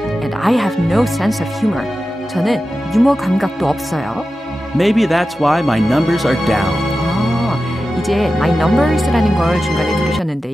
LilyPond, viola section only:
\new Staff \with { instrumentName = "Viola section" } { \time 3/4 \key cis \minor \tempo 4 = 73 << { r2. | r2. | e'2. | fis'2 fis'4 | } \\ { r8 a'8 e'8 e'8 fis'8 fis'8 | e'8 e'4 e'4 e'8 | e2 fis4 | gis2 gis4 | } >> }